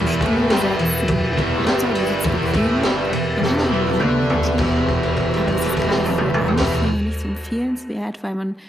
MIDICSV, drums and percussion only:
0, 0, Header, 1, 2, 480
1, 0, Start_track
1, 0, Key_signature, 1, "minor"
1, 0, Tempo, 585938
1, 1848, Time_signature, 4, 2, 24, 8
1, 7023, End_track
2, 0, Start_track
2, 0, Title_t, "Drums"
2, 171, Note_on_c, 9, 36, 120
2, 180, Note_on_c, 9, 51, 88
2, 253, Note_off_c, 9, 36, 0
2, 262, Note_off_c, 9, 51, 0
2, 410, Note_on_c, 9, 51, 121
2, 411, Note_on_c, 9, 38, 121
2, 492, Note_off_c, 9, 51, 0
2, 493, Note_off_c, 9, 38, 0
2, 648, Note_on_c, 9, 51, 71
2, 730, Note_off_c, 9, 51, 0
2, 884, Note_on_c, 9, 51, 117
2, 887, Note_on_c, 9, 36, 106
2, 966, Note_off_c, 9, 51, 0
2, 969, Note_off_c, 9, 36, 0
2, 1127, Note_on_c, 9, 36, 107
2, 1133, Note_on_c, 9, 51, 72
2, 1209, Note_off_c, 9, 36, 0
2, 1214, Note_off_c, 9, 51, 0
2, 1363, Note_on_c, 9, 51, 110
2, 1364, Note_on_c, 9, 38, 127
2, 1445, Note_off_c, 9, 51, 0
2, 1446, Note_off_c, 9, 38, 0
2, 1598, Note_on_c, 9, 51, 87
2, 1680, Note_off_c, 9, 51, 0
2, 1837, Note_on_c, 9, 51, 99
2, 1838, Note_on_c, 9, 36, 110
2, 1919, Note_off_c, 9, 51, 0
2, 1920, Note_off_c, 9, 36, 0
2, 2077, Note_on_c, 9, 36, 122
2, 2081, Note_on_c, 9, 51, 90
2, 2159, Note_off_c, 9, 36, 0
2, 2163, Note_off_c, 9, 51, 0
2, 2320, Note_on_c, 9, 51, 101
2, 2321, Note_on_c, 9, 38, 117
2, 2402, Note_off_c, 9, 38, 0
2, 2402, Note_off_c, 9, 51, 0
2, 2562, Note_on_c, 9, 51, 79
2, 2644, Note_off_c, 9, 51, 0
2, 2807, Note_on_c, 9, 38, 69
2, 2889, Note_off_c, 9, 38, 0
2, 2929, Note_on_c, 9, 38, 67
2, 3011, Note_off_c, 9, 38, 0
2, 3168, Note_on_c, 9, 48, 76
2, 3250, Note_off_c, 9, 48, 0
2, 3275, Note_on_c, 9, 47, 111
2, 3356, Note_off_c, 9, 47, 0
2, 3521, Note_on_c, 9, 43, 113
2, 3603, Note_off_c, 9, 43, 0
2, 3636, Note_on_c, 9, 43, 91
2, 3718, Note_off_c, 9, 43, 0
2, 3751, Note_on_c, 9, 49, 94
2, 3761, Note_on_c, 9, 36, 117
2, 3833, Note_off_c, 9, 49, 0
2, 3843, Note_off_c, 9, 36, 0
2, 4002, Note_on_c, 9, 36, 75
2, 4003, Note_on_c, 9, 49, 50
2, 4084, Note_off_c, 9, 36, 0
2, 4085, Note_off_c, 9, 49, 0
2, 4122, Note_on_c, 9, 57, 48
2, 4204, Note_off_c, 9, 57, 0
2, 4231, Note_on_c, 9, 49, 53
2, 4242, Note_on_c, 9, 36, 72
2, 4313, Note_off_c, 9, 49, 0
2, 4324, Note_off_c, 9, 36, 0
2, 4371, Note_on_c, 9, 57, 46
2, 4453, Note_off_c, 9, 57, 0
2, 4486, Note_on_c, 9, 36, 72
2, 4487, Note_on_c, 9, 49, 54
2, 4568, Note_off_c, 9, 36, 0
2, 4569, Note_off_c, 9, 49, 0
2, 4601, Note_on_c, 9, 57, 56
2, 4683, Note_off_c, 9, 57, 0
2, 4723, Note_on_c, 9, 49, 62
2, 4726, Note_on_c, 9, 36, 72
2, 4805, Note_off_c, 9, 49, 0
2, 4808, Note_off_c, 9, 36, 0
2, 4836, Note_on_c, 9, 38, 88
2, 4918, Note_off_c, 9, 38, 0
2, 4959, Note_on_c, 9, 48, 93
2, 5040, Note_off_c, 9, 48, 0
2, 5063, Note_on_c, 9, 47, 96
2, 5145, Note_off_c, 9, 47, 0
2, 5195, Note_on_c, 9, 45, 118
2, 5277, Note_off_c, 9, 45, 0
2, 5308, Note_on_c, 9, 43, 96
2, 5385, Note_on_c, 9, 38, 114
2, 5385, Note_on_c, 9, 49, 112
2, 5390, Note_off_c, 9, 43, 0
2, 5395, Note_on_c, 9, 36, 127
2, 5466, Note_off_c, 9, 49, 0
2, 5467, Note_off_c, 9, 38, 0
2, 5477, Note_off_c, 9, 36, 0
2, 7023, End_track
0, 0, End_of_file